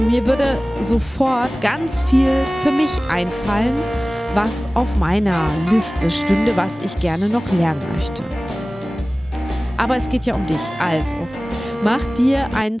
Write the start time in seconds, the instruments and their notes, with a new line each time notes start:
Already playing: upright bass C2, tenor saxophone A#4
0.25 clean electric guitar D#3 G3 A#3 D4, tenor saxophone D5, muted upright bass stroke, kick, ride
0.42 upright bass A#1, tenor saxophone A#4, snare, ride
0.74 clean electric guitar D#3 G3 A#3 D4, ride
0.93 upright bass D2, kick, ride
1.25 clean electric guitar D3 F#3 C4 F4, muted upright bass stroke, ride
1.43 upright bass A1, snare, ride
1.76 clean electric guitar D3 F#3 C4 F4, ride
1.93 upright bass C2, tenor saxophone F#4, kick, snare, ride
2.26 clean electric guitar D3 F#3 C4 F4, kick, ride
2.43 upright bass D2, snare, ride
2.76 clean electric guitar D3 F#3 C4 F4, ride
2.93 upright bass G1, kick, ride
2.98 tenor saxophone C4
3.13 tenor saxophone A#3
3.26 clean electric guitar G3 D4 F4 A#4, snare, ride
3.31 tenor saxophone A#3
3.43 upright bass A1, snare, ride
3.47 tenor saxophone A#3
3.77 clean electric guitar G3 D4 F4 A#4, snare, ride
3.94 upright bass A#1, kick, snare, ride
4.27 clean electric guitar G3 D4 F4 A#4, kick, ride
4.44 upright bass C2, snare, ride
4.77 clean electric guitar G3 D4 F4 A#4, ride
4.95 upright bass D2, kick, ride
5.28 clean electric guitar D3 F#3 C4 F4, tenor saxophone F#4, snare, ride
5.45 upright bass D#2, snare, ride
5.50 tenor saxophone F4
5.67 tenor saxophone F#4
5.78 clean electric guitar D3 F#3 C4 F4, snare, ride
5.83 tenor saxophone F4
5.96 upright bass F2, kick, snare, ride
6.01 tenor saxophone D4
6.29 clean electric guitar D3 F#3 C4 F4, kick, ride
6.46 upright bass A2, snare, ride
6.79 clean electric guitar D3 F#3 C4 F4, ride
6.96 upright bass G2, kick, crash
7.30 clean electric guitar G2 F3 A#3 D4, snare, ride
7.47 upright bass F2, tenor saxophone F3, snare, ride
7.67 tenor saxophone G3
7.81 clean electric guitar G2 F3 A#3 D4, ride
7.98 upright bass D2, kick, ride
8.02 tenor saxophone A#3
8.18 tenor saxophone C4
8.31 clean electric guitar G2 F3 A#3 D4, kick, ride
8.35 tenor saxophone A#3
8.48 upright bass A#1, snare, ride
8.52 tenor saxophone G3
8.81 clean electric guitar G2 F3 A#3 D4, ride
8.98 upright bass C2, kick, ride
9.32 clean electric guitar C3 A#3 D#4 G4, ride
9.49 upright bass B1, snare, ride
9.82 clean electric guitar C3 A#3 D#4 G4, ride
9.99 upright bass A#1, kick, ride
10.33 clean electric guitar C3 A#3 D#4 G4, kick, ride
10.50 upright bass A1, snare, ride
10.54 tenor saxophone F4
10.83 clean electric guitar C3 A#3 D#4 G4, ride
11.00 upright bass G1, kick, ride
11.05 tenor saxophone D4
11.21 tenor saxophone C4
11.33 clean electric guitar G2 F3 A#3 D4, ride
11.38 tenor saxophone A#3
11.50 upright bass D2, snare, ride
11.84 clean electric guitar G2 F3 A#3 D4, ride
12.00 upright bass G2, kick, snare, ride
12.34 clean electric guitar G2 F3 A#3 D4, kick, ride
12.51 upright bass A2, snare, ride